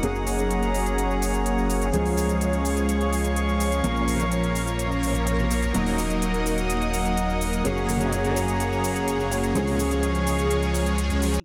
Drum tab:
HH |x-oxxxoxx-oxx-ox|xooxxxoxxxoxx-ox|x-oxxxoxx-oxx-ox|xooxxxoxxxoxx-ox|
SH |xxxxxxxxxxxxxxxx|xxxxxxxxxxxxxxxx|xxxxxxxxxxxxxxxx|xxxxxxxxxxxxxxxx|

HH |x-oxxxoxx-oxx-ox|xooxxxoxxxoxxxox|
SH |xxxxxxxxxxxxxxxx|xxxxxxxxxxxxxxxx|